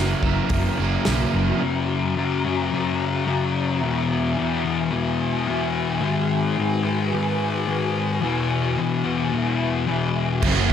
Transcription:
Already playing: fingered electric bass F#1, distorted electric guitar F#2 C#3 F#3, overdriven electric guitar C#3 E3 A#3, ambient pad F#4 E5 A#5
0.00 overdriven electric guitar E4
0.23 fingered electric bass F#1, distorted electric guitar C#3 F#3, overdriven electric guitar A#3 E4, kick
0.27 overdriven electric guitar E3
0.49 fingered electric bass F#1, distorted electric guitar F#2 C#3 F#3, kick, open hi-hat
0.79 fingered electric bass F#1, distorted electric guitar C#3 F#3, overdriven electric guitar E3 A#3 E4
1.05 fingered electric bass B1, distorted electric guitar F#2 C#3 F#3, overdriven electric guitar C#3 E3 A#3, snare, open hi-hat
1.10 overdriven electric guitar E4
1.33 fingered electric bass F#1, distorted electric guitar C#3 F#3
1.60 distorted electric guitar F#2 C#3 F#3, ambient pad F#4 E5 A#5
2.16 distorted electric guitar F#2 C#3 F#3
2.45 distorted electric guitar C#3 F#3
2.72 distorted electric guitar F#2 C#3 F#3
3.26 distorted electric guitar F#2 C#3 F#3
3.82 distorted electric guitar E2 B2 E3, ambient pad G#5
4.37 distorted electric guitar E2 B2 E3
4.64 distorted electric guitar B2 E3
4.91 distorted electric guitar E2 B2 E3
5.47 distorted electric guitar E2 B2 E3
6.00 distorted electric guitar G#2 D#3 G#3, ambient pad B4
6.57 distorted electric guitar G#2 D#3 G#3
6.83 distorted electric guitar D#3 G#3
7.13 distorted electric guitar G#2 D#3 G#3
7.67 distorted electric guitar G#2 D#3 G#3
8.22 distorted electric guitar E2 B2 E3, ambient pad E5
8.77 distorted electric guitar E2 B2 E3
9.04 distorted electric guitar B2 E3
9.32 distorted electric guitar E2 B2 E3
9.86 distorted electric guitar E2 B2 E3
10.42 fingered electric bass F#1, distorted electric guitar F#2 C#3 F#3, overdriven electric guitar F#2 C#3 E3 A#3 C#4, kick, crash
10.47 ambient pad A#5

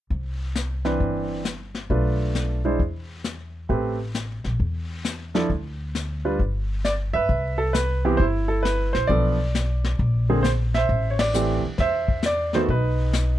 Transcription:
0.10 upright bass C2, brush sweep, kick
0.55 snare, hi-hat pedal
0.85 grand piano E3 C4 D4 B4, snare
1.00 upright bass G1, brush sweep, kick
1.45 snare, hi-hat pedal
1.75 snare
1.90 upright bass B1, grand piano A3 D4 F4 B4, brush sweep, kick
2.35 snare, hi-hat pedal
2.65 grand piano G#3 D4 E4 C5
2.79 upright bass E2, brush sweep, kick
3.24 snare, hi-hat pedal
3.69 upright bass A1, grand piano A3 C4 G4 B4, brush sweep, kick
4.15 snare, hi-hat pedal
4.44 upright bass A#1, snare
4.60 upright bass E2, brush sweep, kick
5.05 snare, hi-hat pedal
5.35 grand piano F3 D4 E4 A4, snare
5.50 upright bass D2, brush sweep, kick
5.95 snare, hi-hat pedal
6.25 grand piano G3 D4 F4 B4
6.39 upright bass G1, brush sweep, kick
6.85 grand piano D5, snare, hi-hat pedal
7.13 upright bass G2, grand piano B4 E5
7.29 upright bass C2, brush sweep, kick
7.58 grand piano A4
7.73 grand piano B4, snare, hi-hat pedal
8.05 grand piano E3 B3 C4 G4
8.17 upright bass G1, grand piano C5, brush sweep, kick
8.21 grand piano E4
8.48 grand piano A4
8.63 grand piano B4, snare, hi-hat pedal
8.93 upright bass A#1, grand piano C5, snare
9.07 upright bass B1, grand piano F3 B3 D4 A4 D5, brush sweep, kick
9.55 snare, hi-hat pedal
9.84 snare
9.99 upright bass A#1, brush sweep, kick
10.29 grand piano D3 A#3 C4 G#4
10.43 grand piano C5, snare, hi-hat pedal
10.74 grand piano C5 E5, snare
10.89 upright bass A1, brush sweep, kick
11.11 grand piano C#5
11.19 grand piano D5, snare, ride
11.34 grand piano E3 A3 C4 G4, hi-hat pedal
11.64 muted upright bass stroke
11.78 upright bass E2, grand piano C5 E5, brush sweep, kick, snare
12.08 kick
12.23 grand piano D5, snare, hi-hat pedal
12.53 grand piano D#3 A3 B3 F#4 C5, snare
12.68 upright bass B1, grand piano B4, brush sweep, kick
12.73 grand piano D#4
13.13 snare, hi-hat pedal

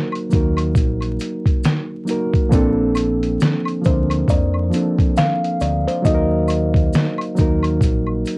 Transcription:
Already playing: reed electric piano F#3 A#3 D#4 F#4 A#4, kalimba A#4
0.12 closed hi-hat, high woodblock
0.29 fingered electric bass D#2, reed electric piano F#3 A#3 D#4, kick, closed hi-hat, maracas
0.34 reed electric piano F#4 A#4
0.57 closed hi-hat, high woodblock
0.75 fingered electric bass A#1, kick, closed hi-hat, maracas
1.01 closed hi-hat, high woodblock
1.19 closed hi-hat, maracas
1.46 kick, closed hi-hat
1.64 snare, closed hi-hat, maracas
2.05 reed electric piano F#3 A#3 D#4, maracas
2.09 reed electric piano F#4 A#4, closed hi-hat
2.34 kick, closed hi-hat
2.49 fingered electric bass A#1, reed electric piano F3 A#3 C4, kick, closed hi-hat, maracas
2.54 reed electric piano D4 A4
2.95 closed hi-hat, high woodblock, maracas
3.23 closed hi-hat
3.40 snare, closed hi-hat, maracas
3.65 closed hi-hat, high woodblock
3.82 reed electric piano F3 A#3 C4, maracas
3.86 fingered electric bass D2, reed electric piano D4 A#4, kalimba C5, kick, closed hi-hat
4.10 closed hi-hat, high woodblock
4.28 fingered electric bass F2, kalimba D5, kick, closed hi-hat, maracas
4.54 high woodblock
4.70 reed electric piano F3 A#3 C4, closed hi-hat, maracas
4.75 reed electric piano D4 A4
4.99 kick, closed hi-hat
5.17 kalimba F5, snare, closed hi-hat, maracas
5.44 closed hi-hat
5.60 fingered electric bass D2, kalimba D5, closed hi-hat, maracas
5.88 kalimba C5, closed hi-hat
6.02 fingered electric bass D#2, reed electric piano F#3 A#3 D#4, kalimba D#5, kick, maracas
6.06 reed electric piano F#4 A4, closed hi-hat
6.14 reed electric piano A#4
6.48 closed hi-hat, high woodblock, maracas
6.74 kick, closed hi-hat
6.93 snare, closed hi-hat, maracas
7.18 closed hi-hat, high woodblock
7.35 reed electric piano F#3 A#3 D#4, kick, maracas
7.39 fingered electric bass D#2, reed electric piano F#4 A#4, closed hi-hat
7.63 closed hi-hat, high woodblock
7.81 fingered electric bass A#1, kick, closed hi-hat, maracas
8.06 high woodblock
8.25 closed hi-hat, maracas

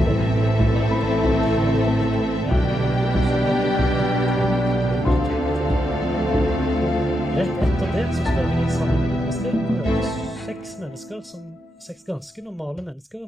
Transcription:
Already playing: double bass section A1, cello section A2, trombone section E3 A3, ambient pad A3 C4 E4 E5, french horn section C4 E4, viola section C4, violin section A4 E5
0.27 synth arpeggio sound A4
0.43 synth arpeggio sound A4
0.59 synth arpeggio sound A3, taiko
0.75 synth arpeggio sound A4
0.91 synth arpeggio sound C4, felt piano B5
1.07 synth arpeggio sound C4
1.23 synth arpeggio sound A3, taiko
1.40 synth arpeggio sound E4
1.56 synth arpeggio sound A4
1.72 synth arpeggio sound C4
1.88 synth arpeggio sound A3
2.04 synth arpeggio sound E4
2.19 synth arpeggio sound C4
2.35 synth arpeggio sound A4
2.51 double bass section B1, cello section B2, trombone section D3 G3, synth arpeggio sound G3, ambient pad B3 D4 G4 D5, french horn section B3 G4, viola section D4, violin section G4 G5, taiko
2.83 synth arpeggio sound G4
2.99 synth arpeggio sound G4
3.15 synth arpeggio sound G3, taiko
3.31 synth arpeggio sound G4
3.47 synth arpeggio sound B3
3.63 synth arpeggio sound B3
3.79 synth arpeggio sound G3, taiko
3.95 synth arpeggio sound D4
4.12 synth arpeggio sound G4
4.28 synth arpeggio sound B3
4.43 synth arpeggio sound G3
4.59 synth arpeggio sound D4
4.75 synth arpeggio sound B3
4.91 synth arpeggio sound G4
5.05 double bass section D2, cello section D2, synth arpeggio sound D3, ambient pad A3 C4 F4, trombone section A3, viola section C4, french horn section C4 F4, violin section A4 F5, felt piano C6, taiko
5.38 synth arpeggio sound C4
5.54 synth arpeggio sound C4
5.70 synth arpeggio sound D3, taiko
5.86 synth arpeggio sound C4
6.02 synth arpeggio sound F3
6.18 synth arpeggio sound F3
6.34 synth arpeggio sound D3, taiko
6.50 synth arpeggio sound A3
6.66 synth arpeggio sound C4
6.82 synth arpeggio sound F3
6.98 synth arpeggio sound D3
7.13 synth arpeggio sound A3
7.30 synth arpeggio sound F3
7.46 synth arpeggio sound C4
7.60 double bass section E1, cello section E2, trombone section E3 G3, synth arpeggio sound E3, ambient pad G3 B3 E4 E5, viola section B3, french horn section B3 E4, violin section G4 E5, taiko
7.94 synth arpeggio sound E4
8.10 synth arpeggio sound E4
8.25 synth arpeggio sound E3, felt piano A5 A6, taiko
8.42 synth arpeggio sound E4
8.58 synth arpeggio sound G3
8.74 synth arpeggio sound G3
8.90 synth arpeggio sound E3, taiko
9.06 synth arpeggio sound B3
9.22 synth arpeggio sound E4
9.38 synth arpeggio sound G3
9.53 synth arpeggio sound E3, taiko high
9.69 synth arpeggio sound B3, taiko high
9.84 double bass section A1, cello section A2, trombone section E3 A3, viola section C4, french horn section C4 E4, violin section A4 E5, taiko

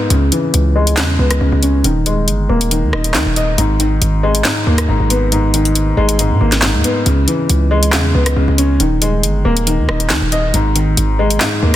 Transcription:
Already playing: grand piano G#2 D#3 G#3 A#3 B3
0.10 808-style bass C#2, grand piano C#3, closed hi-hat
0.32 grand piano E3, closed hi-hat
0.54 808-style bass C#2, closed hi-hat
0.76 grand piano G#3
0.87 closed hi-hat
0.97 808-style bass E2, grand piano C#3, snare, clap, closed hi-hat
1.19 808-style bass C#2, grand piano B3
1.31 cross-stick, closed hi-hat
1.41 808-style bass C#2, grand piano C#3
1.52 808-style bass C#2
1.63 grand piano C#4, closed hi-hat
1.84 808-style bass D#1, grand piano D#3, closed hi-hat
2.06 grand piano G#3, closed hi-hat
2.28 808-style bass G1, closed hi-hat
2.49 808-style bass D#1, grand piano A#3
2.61 closed hi-hat
2.71 grand piano D#3, closed hi-hat
2.83 808-style bass D#2
2.93 808-style bass D#1, grand piano D#4, cross-stick
3.04 closed hi-hat
3.15 808-style bass D#2, grand piano D#3, snare, clap
3.26 808-style bass D#1
3.36 grand piano D#5, closed hi-hat
3.58 808-style bass G#1, grand piano G#2, closed hi-hat
3.80 grand piano D#3, closed hi-hat
4.02 808-style bass G#1, closed hi-hat
4.23 grand piano G#3
4.35 closed hi-hat
4.45 grand piano G#2, snare, clap, closed hi-hat
4.67 808-style bass D#2, grand piano A#3
4.78 cross-stick, closed hi-hat
4.89 808-style bass G#1, grand piano G#2
5.00 808-style bass G#1
5.10 grand piano B3, closed hi-hat
5.32 grand piano G#2, closed hi-hat
5.54 grand piano D#3, closed hi-hat
5.65 closed hi-hat
5.75 closed hi-hat
5.97 808-style bass G#1, grand piano G#3
6.09 closed hi-hat
6.19 grand piano G#2, closed hi-hat
6.31 808-style bass G#2
6.41 808-style bass G#1, grand piano A#3
6.52 snare, closed hi-hat
6.62 grand piano G#2, snare, clap
6.74 808-style bass D#2
6.84 grand piano B3, closed hi-hat
7.06 808-style bass C#2, grand piano C#3, closed hi-hat
7.28 grand piano E3, closed hi-hat
7.49 808-style bass C#2, closed hi-hat
7.71 grand piano G#3
7.83 closed hi-hat
7.93 808-style bass E2, grand piano C#3, snare, clap, closed hi-hat
8.15 808-style bass C#2, grand piano B3
8.26 cross-stick, closed hi-hat
8.36 808-style bass C#2, grand piano C#3
8.48 808-style bass C#2
8.58 grand piano C#4, closed hi-hat
8.80 808-style bass D#1, grand piano D#3, closed hi-hat
9.02 grand piano G#3, closed hi-hat
9.23 808-style bass G1, closed hi-hat
9.45 808-style bass D#1, grand piano A#3
9.57 closed hi-hat
9.67 grand piano D#3, closed hi-hat
9.78 808-style bass D#2
9.89 808-style bass D#1, grand piano D#4, cross-stick
10.00 closed hi-hat
10.10 808-style bass D#2, grand piano D#3, snare, clap
10.22 808-style bass D#1
10.32 grand piano D#5, closed hi-hat
10.54 808-style bass G#1, grand piano G#2, closed hi-hat
10.76 grand piano D#3, closed hi-hat
10.97 808-style bass G#1, closed hi-hat
11.19 grand piano G#3
11.30 closed hi-hat
11.41 grand piano G#2, snare, clap, closed hi-hat
11.63 808-style bass D#2, grand piano A#3

